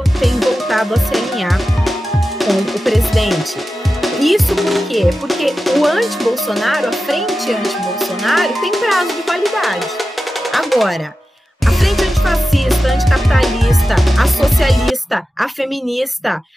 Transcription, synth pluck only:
0.60 D#5
1.32 F#5
1.41 F#5
1.77 A#5
2.05 G#5
2.14 G#5
6.38 D#5
7.10 F#5
7.20 F#5
7.74 G#5
8.28 A#5
8.55 C6
12.17 D#5
12.89 F#5
12.98 F#5
13.34 A#5
13.61 G#5
13.70 G#5

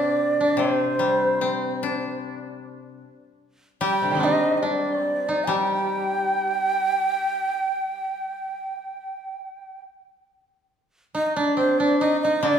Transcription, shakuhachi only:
Already playing: D5
0.59 C5
3.83 G5
4.24 D#5
4.57 D#5
4.66 D5
5.44 G#5
5.53 G5
11.17 D#5
11.38 D5
11.57 C5
11.79 D5
12.00 D#5
12.21 D#5
12.41 D5

